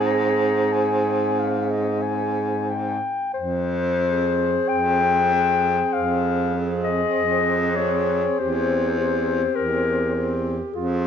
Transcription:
0.00 2.98 G#2 soft
0.00 2.98 C4 soft
0.00 2.72 G#4 medium
0.06 0.74 A#5 soft
0.73 1.40 G#5 soft
1.39 1.73 F5 soft
1.71 2.04 D#5 soft
2.02 2.71 G#5 medium
2.70 3.34 G5 soft
3.34 4.56 F2 medium
3.34 4.70 C5 medium
4.02 5.31 C4 soft
4.02 5.31 G#4 soft
4.69 5.80 F2 medium
4.69 5.95 G5 medium
5.33 6.52 C4 soft
5.33 6.53 G#4 soft
5.93 7.02 F2 medium
5.93 6.67 F5 medium
6.55 7.75 C4 soft
6.55 7.76 G#4 soft
6.84 7.78 D#5 medium
7.16 8.25 F2 medium
7.77 8.38 C4 soft
7.77 8.38 G#4 soft
7.77 8.40 C#5 medium
8.39 9.43 E2 medium
8.39 8.97 C4 soft
8.39 8.97 G4 soft
8.39 9.57 C5 medium
8.99 10.12 C4 soft
8.99 10.12 G4 soft
9.55 10.59 E2 medium
9.55 10.45 A#4 medium
10.14 10.56 C4 soft
10.14 10.71 G4 soft
10.72 11.06 F2 medium
10.72 11.06 C4 soft
10.72 11.06 F4 soft
10.72 11.06 G#4 medium

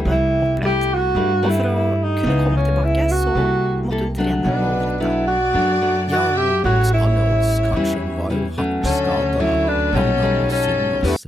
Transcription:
0.00 0.57 G3 medium
0.00 0.57 A3 medium
0.00 0.57 E4 medium
0.05 1.11 C2 loud
0.05 1.13 C3 medium
0.11 0.59 E4 loud
0.62 1.12 G3 medium
0.62 1.12 A3 medium
0.62 1.12 E4 medium
0.62 0.95 G4 loud
0.94 1.51 F#4 loud
1.15 2.21 G2 medium
1.15 2.23 G2 medium
1.15 1.32 G3 medium
1.15 1.32 A3 medium
1.15 1.33 E4 medium
1.43 2.21 G3 medium
1.43 2.21 A3 medium
1.43 2.21 E4 medium
1.49 1.73 E4 medium
1.75 2.04 E4 medium
2.03 2.55 D#4 medium
2.24 3.30 C#2 loud
2.24 3.33 C#3 medium
2.24 3.31 G#3 medium
2.24 3.31 B3 soft
2.24 3.31 E4 medium
2.56 2.86 C#4 medium
2.84 3.13 E4 medium
3.11 3.92 F#4 medium
3.35 4.41 C2 medium
3.35 4.43 C3 soft
3.35 3.86 A#3 soft
3.35 3.86 E4 medium
3.35 3.86 A4 medium
3.90 4.06 A#3 medium
3.90 4.07 E4 medium
3.90 4.07 A4 medium
4.18 4.95 F#3 medium
4.18 4.95 A3 medium
4.18 4.96 D4 medium
4.44 5.51 B1 loud
4.44 5.51 B2 medium
4.44 5.01 D4 medium
4.44 4.96 B4 medium
4.98 5.35 F#3 medium
4.98 5.35 A3 medium
4.98 5.35 D4 medium
4.98 5.27 E4 medium
4.98 5.26 B4 medium
5.26 6.05 F#4 loud
5.26 6.05 D5 medium
5.54 6.61 F#2 medium
5.54 6.60 F#2 medium
5.54 5.77 F#3 soft
5.54 5.77 A3 medium
5.54 5.78 D4 medium
5.82 6.60 F#3 medium
5.82 6.60 A3 medium
5.82 6.60 D4 medium
6.09 6.39 F#4 loud
6.09 6.34 D5 medium
6.35 6.64 G4 loud
6.35 6.63 E5 medium
6.63 7.70 A1 loud
6.63 7.72 A2 medium
6.63 7.70 G3 medium
6.63 7.70 C#4 medium
6.63 7.71 E4 medium
6.63 6.90 F#4 loud
6.63 6.89 C#5 medium
6.91 8.53 E4 loud
6.91 8.52 C#5 medium
7.73 8.79 E2 loud
7.73 8.82 E3 medium
7.73 8.25 G3 medium
7.73 8.25 C#4 medium
7.73 8.26 E4 medium
8.30 8.45 G3 medium
8.30 8.46 C#4 medium
8.30 8.46 E4 medium
8.58 9.35 F#3 medium
8.58 9.35 A3 medium
8.58 9.35 C#4 medium
8.83 9.89 D2 loud
8.83 9.91 D3 medium
8.83 9.42 C#4 loud
8.83 9.34 A4 medium
9.38 9.90 F#3 medium
9.38 9.90 A3 medium
9.38 9.90 C#4 medium
9.38 9.69 E4 loud
9.38 9.66 C#5 medium
9.64 9.97 D4 loud
9.64 9.92 B4 medium
9.93 10.99 B1 loud
9.93 11.01 B2 medium
9.93 10.10 G3 medium
9.93 10.10 A3 medium
9.93 10.49 C#4 loud
9.93 10.11 D#4 medium
9.93 10.46 A4 medium
10.22 10.99 G3 medium
10.22 11.00 A3 medium
10.22 11.00 D#4 medium
10.47 10.98 A4 medium
10.52 11.08 C#4 medium
11.03 11.16 E2 loud
11.03 11.16 E3 medium
11.03 11.16 B3 medium
11.03 11.16 D4 medium
11.03 11.16 E4 medium
11.03 11.16 G4 medium
11.07 11.16 A3 loud

